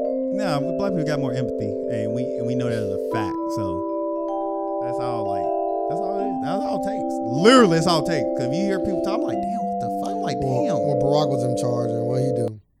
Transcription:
\new Staff \with { instrumentName = "Vibraphone" } { \time 4/4 \key c \major \tempo 4 = 77 << { c''8. e''4~ e''16 r2 | b''4. g''4~ g''16 f''16 e''4 | g''4. e''4 c''4 e''8 | f''4. d''16 c''16 b'4. b'8 | } \\ { \tuplet 3/2 { c'8 d''8 g'8 a'8 b'8 a'8 g'8 d''8 g'8 a'8 b'8 a'8 } | \tuplet 3/2 { e'8 d''8 g'8 d''8 e''8 g'8 d''8 g'8 d''8 g'8 a'8 g'8 } | \tuplet 3/2 { c'8 d''8 c''8 e'8 f'8 e'8 c''8 d''8 c''8 e'8 f'8 e'8 } | \tuplet 3/2 { g8 b'8 d'8 a'8 b'8 a'8 d'8 b'8 d'8 a'8 b'8 a'8 } | } >> }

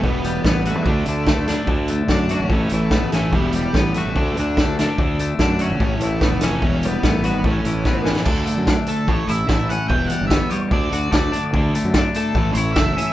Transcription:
<<
  \new Staff \with { instrumentName = "Lead electric guitar" } { \time 4/4 \key d \major \tempo 4 = 146 b4. a2 r8 | r4 d'8 cis'4 a8 b8 a8 | g8 g4 a4 d'4 r8 | r4 d'8 cis'4 a8 b8 cis'8~ |
cis'8 b8 a8 b8 cis'4. r8 | r4. a'8 cis''8 e''8 e''8 fis''8 | g''8 fis''8 e''8 cis''8 d''4 d''8. r16 | r4. a'8.~ a'32 b'32 cis''8 e''8 e''8 | }
  \new Staff \with { instrumentName = "Clean electric guitar" } { \time 4/4 \key d \major e,8 g8 b8 fis'8 d8 d8 a8 d'8 | d8 a8 d'8 fis'8 a,8 e8 a8 cis'8 | e,8 g8 b8 fis'8 d8 d8 a8 d'8 | d8 a8 d'8 fis'8 a,8 e8 a8 cis'8 |
e,8 g8 b8 fis'8 a,8 e8 b8 cis'8 | d8 a8 d'8 a8 a,8 e'8 a8 cis'8 | e,8 g8 b8 g8 d8 fis'8 a8 d'8 | d8 a8 d'8 a8 a,8 e'8 a8 cis'8 | }
  \new Staff \with { instrumentName = "Distorted electric guitar" } { \clef bass \time 4/4 \key d \major <e g b>8 <e g>8 <e g>8 <e g>8 <d a d'>8 <d a>8 <d a>8 <d a d'>8 | <d a d'>8 <d a>8 <d a>8 <d a>8 <a, e a>8 <a, e>8 <a, e>8 <a, e a>8 | <e g b>8 <e g>8 <e g>8 <e g>8 <d a d'>8 <d a>8 <d a>8 <d a d'>8 | <d a d'>8 <d a>8 <d a>8 <d a>8 <a, e a>8 <a, e>8 <a, e>8 <a, e a>8 |
<e g b>8 <e g>8 <e g>8 <e g>8 <a, e a>8 <a, e>8 <a, e>8 <a, e a>8 | <d a d'>8 <d a>8 <d a>8 <d a>8 <a, e a>8 <a, e>8 <a, e>8 <a, e>8 | <e g b>8 <e g>8 <e g>8 <e g>8 <d a d'>8 <d a>8 <d a>8 <d a>8 | <d a d'>8 <d a>8 <d a>8 <d a>8 <a, e a>8 <a, e>8 <a, e>8 <a, e>8 | }
  \new Staff \with { instrumentName = "Fingered electric bass" } { \clef bass \time 4/4 \key d \major e,,4 a,,8. e,16 d,8 d,8. d,8 r16 | d,4 fis,8. b,,16 a,,8 a,,8. a,,8. | e,,4 a,,8 r16 a,,16 d,8 d,8. d,8 r16 | d,4 fis,8. b,,16 a,,8 a,,8. f,,8. |
e,,4 a,,8. gis,,16 a,,8 a,,8. a,,8 r16 | d,8 r16 fis,8 r8. a,,8 a,,8 a,,8 r8 | e,,8 r16 g,,8 r8. d,8 d,8 d,8 r8 | d,8 r16 fis,8 r8. a,,8 a,,8 fis,,8 r8 | }
  \new DrumStaff \with { instrumentName = "Drums" } \drummode { \time 4/4 bd8 hh8 <bd sn>8 hh8 bd8 hh8 <bd sn>8 <hh sn>8 | bd8 hh8 <bd sn>8 hh8 bd8 hh8 <bd sn>8 <hh sn>8 | bd8 hh8 <bd sn>8 hh8 bd8 hh8 <bd sn>8 <hh sn>8 | bd8 hh8 <bd sn>8 hh8 bd8 hh8 <bd sn>8 <hh sn>8 |
bd8 hh8 <bd sn>8 hh8 bd8 hh8 <bd sn>8 sn16 sn16 | <cymc bd>8 hh8 <bd sn>8 hh8 bd8 hh8 <bd sn>8 hh8 | bd8 hh8 <bd sn>8 hh8 bd8 hh8 <bd sn>8 hh8 | bd8 hh8 <bd sn>8 hh8 bd8 hh8 <bd sn>8 hh8 | }
>>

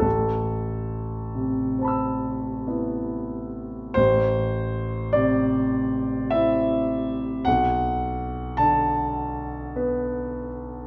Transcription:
<<
  \new Staff \with { instrumentName = "Grand piano" } { \time 9/8 \key a \dorian \tempo 4. = 51 << { r2 <c'' a'' b'' e'''>2~ <c'' a'' b'' e'''>8 | r1 r8 | r1 r8 | } \\ { a'2. r4. | c''4. d''4. e''4. | fis''4. a''2. | } >> }
  \new Staff \with { instrumentName = "Grand piano" } { \clef bass \time 9/8 \key a \dorian a,,4. c4. <b e'>4. | a,,4. c4. <c' e'>4. | b,,4. d4. <b b'>4. | }
>>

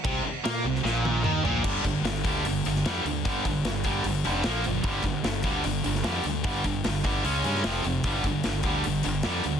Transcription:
<<
  \new Staff \with { instrumentName = "Distorted electric guitar" } { \clef bass \time 4/4 \key g \minor \tempo 4 = 150 c8 r8 bes8 c8 bes,4 ees8 bes,8 | <g, d g>8 <g, d>8 <g, d>8 <g, d g>8 <g, d>8 <g, d>8 <g, d g>8 <g, d>8 | <g, d g>8 <g, d>8 <g, d>8 <g, d g>8 <g, d>8 <g, d g>8 <bes, f bes>8 <bes, f>8 | <g, d g>8 <g, d>8 <g, d>8 <g, d g>8 <g, d>8 <g, d>8 <g, d g>8 <g, d>8 |
<g, d g>8 <g, d>8 <g, d>8 <g, d g>8 <cis gis cis'>8 <cis gis cis'>8 <f, c f>8 <f, c>8 | <g, d g>8 <g, d>8 <g, d>8 <g, d g>8 <g, d>8 <g, d>8 <g, d g>8 <g, d>8 | }
  \new Staff \with { instrumentName = "Distorted electric guitar" } { \clef bass \time 4/4 \key g \minor c8 r8 bes8 c8 bes,4 ees8 bes,8 | <g, d g>8 <g, d>8 <g, d>8 <g, d g>8 <g, d>8 <g, d>8 <g, d g>8 <g, d>8 | <g, d g>8 <g, d>8 <g, d>8 <g, d g>8 <g, d>8 <g, d g>8 <bes, f bes>8 <bes, f>8 | <g, d g>8 <g, d>8 <g, d>8 <g, d g>8 <g, d>8 <g, d>8 <g, d g>8 <g, d>8 |
<g, d g>8 <g, d>8 <g, d>8 <g, d g>8 <cis gis cis'>8 <cis gis cis'>8 <f, c f>8 <f, c>8 | <g, d g>8 <g, d>8 <g, d>8 <g, d g>8 <g, d>8 <g, d>8 <g, d g>8 <g, d>8 | }
  \new Staff \with { instrumentName = "Overdriven electric guitar" } { \clef bass \time 4/4 \key g \minor c8 r8 bes8 c8 bes,4 ees8 bes,8 | r1 | r1 | r1 |
r1 | r1 | }
  \new Staff \with { instrumentName = "Fingered electric bass" } { \clef bass \time 4/4 \key g \minor c,8 r8 bes,8 c,8 bes,,4 ees,8 bes,,8 | g,,8 g,,8 g,,8 d,8 g,,8 g,,8 f,8 d,8 | g,,4 g,,4 g,,8 f,,8 bes,,8 fis,,8 | g,,8 g,,8 g,,8 d,8 g,,8 g,,8 f,8 d,8 |
g,,4 g,,4 cis,8 g,8 f,,8 f,,8 | g,,8 g,,8 g,,8 d,8 g,,8 g,,8 f,8 d,8 | }
  \new DrumStaff \with { instrumentName = "Drums" } \drummode { \time 4/4 <cymc bd>4 <cymc sn>8. sn16 sn8 tommh8 toml8 tomfh8 | <cymc bd>8 <hho bd>8 <hho sn>8 <hho bd>8 hho8 hho16 sn16 <hho sn>8 hho8 | <hho bd>8 <hho bd>8 <hho sn>8 <hho bd>8 hho8 hho8 <hho sn>8 hho8 | <hho bd>8 <hho bd sn>8 <hho sn>8 <hho bd>8 hho8 hho16 sn16 <hho sn>8 hho8 |
<hho bd>8 <hho bd>8 <hho sn>8 <hho bd>8 hho8 hho16 sn16 <hho sn>8 hho8 | <hho bd>8 <hho bd sn>8 <hho sn>8 <hho bd>8 hho8 hho8 <hho sn>8 hho8 | }
>>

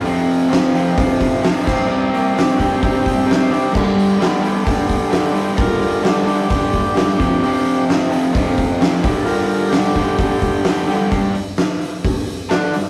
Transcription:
<<
  \new Staff \with { instrumentName = "Transistor combo organ" } { \time 4/4 \key f \lydian \tempo 4 = 130 r1 | r8 bes8 d'8 <fis' g'>2 d'8 | bes8 g8 <bes b>4 r2 | <f' a' bes'>8 <f' bes'>8 <d' g'>8 <d' g'>8 <d' g'>2~ |
<d' g'>4 r2. | <f' a' bes'>8 <f' bes'>8 <d' g'>8 <d' g'>8 g'2 | r1 | }
  \new Staff \with { instrumentName = "Overdriven electric guitar" } { \clef bass \time 4/4 \key f \lydian <f, c f>4 <f, c f>8 <f, c f>8 <f, c f>4 <f, c f>8 <c g c'>8 | <c g c'>4 <c g c'>8 <c g c'>8 <c g c'>4 <c g c'>8 <c g c'>8 | <g, d g>4 <g, d g>8 <g, d g>8 <g, d g>4 <g, d g>8 <g, d g>8 | <g, d g>4 <g, d g>8 <g, d g>8 <g, d g>4 <g, d g>8 <f, c f>8 |
<f, c f>4 <f, c f>8 <f, c f>8 <f, c f>4 <f, c f>8 <g, d g>8 | <g, d g>4 <g, d g>8 <g, d g>8 <g, d g>4 <g, d g>8 <g, d g>8 | <g, g>8 g,8 r2 <d d'>8 g,8 | }
  \new DrumStaff \with { instrumentName = "Drums" } \drummode { \time 4/4 hho8 hho8 <hho sn>8 hho8 <hho bd>8 <hho bd>8 <hho sn>8 <cymc bd>8 | r8 hho8 <hho sn>8 <hho bd>8 <hho bd>8 <hho bd>8 <hho sn>8 hho8 | <cymc bd>8 hho8 <hho sn>8 hho8 <hho bd>8 <hho bd>8 <hho sn>8 hho8 | <hho bd>8 hho8 <hho sn>8 hho8 <hho bd>8 <hho bd>8 <hho sn>8 <hho bd sn>8 |
hho8 hho8 <hho sn>8 hho8 <hho bd>8 <hho bd>8 <hho sn>8 <hho bd sn>8 | hho8 hho8 <hho sn>8 <hho bd>8 <hho bd>8 <hho bd>8 <hho sn>8 <hho sn>8 | <hho bd>8 hho8 <hho sn>8 hho8 <hho bd>8 hho8 <hho sn>8 <hho sn>8 | }
>>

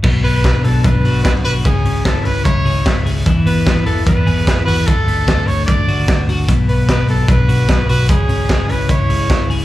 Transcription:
<<
  \new Staff \with { instrumentName = "Trumpet" } { \time 4/4 \key b \dorian \tempo 4 = 149 r8 b'4 a'8 b'4 b'8 b'8 | gis'4 a'8 b'8 cis''4. r8 | r8 b'4 a'8 b'4. b'8 | a'4. cis''8 d''4. r8 |
r8 b'8 b'8 a'8 b'4. b'8 | gis'4. b'8 cis''4. r8 | }
  \new Staff \with { instrumentName = "Clean electric guitar" } { \time 4/4 \key b \dorian b,8 b8 d'8 b8 d'8 fis'8 d'8 fis'8 | cis8 cis'8 e'8 cis'8 e'8 gis'8 e'8 gis'8 | e8 b8 e'8 b8 d'16 e'16 gis'8 e'8 fis'16 gis'16 | d8 a8 d'8 a8 d'8 fis'8 d'8 fis'8 |
b,8 b8 d'8 b8 d'8 fis'8 d'8 fis'8 | cis8 cis'8 d'16 e'16 cis'8 e'8 gis'8 e'8 gis'8 | }
  \new Staff \with { instrumentName = "Picked electric bass" } { \clef bass \time 4/4 \key b \dorian b,,4~ b,,16 r16 b,,8 b,,8 b,,8 b,,8 b,,8 | cis,4~ cis,16 r16 cis,8 cis,8 cis,8 cis,8 cis,8 | e,4~ e,16 r16 e,8 e,8 e,8 e,8 e,8 | d,4~ d,16 r16 d,8 d,8 d,8 d,8 d,8 |
b,,4~ b,,16 r16 b,,8 b,,8 b,,8 b,,8 b,,8 | cis,4~ cis,16 r16 cis,8 cis,8 cis,8 cis,8 cis,8 | }
  \new DrumStaff \with { instrumentName = "Drums" } \drummode { \time 4/4 <cymc bd>8 hho8 <hhp bd cymr sn>8 hho8 <hhp bd cymr>8 hho8 <hhp bd cymr sn>8 hho8 | <hhp bd cymr>8 hho8 <hhp bd cymr sn>8 hho8 <hhp bd cymr>8 hho8 <hhp bd cymr sn>8 hho8 | <hhp bd cymr>8 hho8 <hhp bd cymr sn>8 hho8 <hhp bd cymr>8 hho8 <hhp bd cymr sn>8 hho8 | <hhp bd cymr>8 hho8 <hhp bd cymr sn>8 hho8 <hhp bd cymr>8 hho8 <hhp bd cymr sn>8 hho8 |
<hhp bd cymr>8 hho8 <hhp bd cymr sn>8 hho8 <hhp bd cymr>8 hho8 <hhp bd cymr sn>8 hho8 | <hhp bd cymr>8 hho8 <hhp bd cymr sn>8 hho8 <hhp bd cymr>8 hho8 <hhp bd cymr sn>8 hho8 | }
>>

